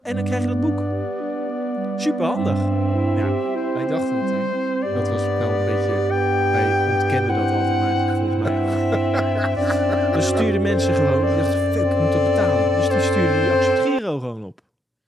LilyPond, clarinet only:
\new Staff \with { instrumentName = "Clarinet" } { \time 4/4 \key g \major \tempo 4 = 52 g16 b16 d'16 g'16 d'16 b16 g16 b16 g16 c'16 e'16 g'16 e'16 c'16 g16 c'16 | g'2 e'2 | d'8 fis'8 a'8. r16 a'2 | }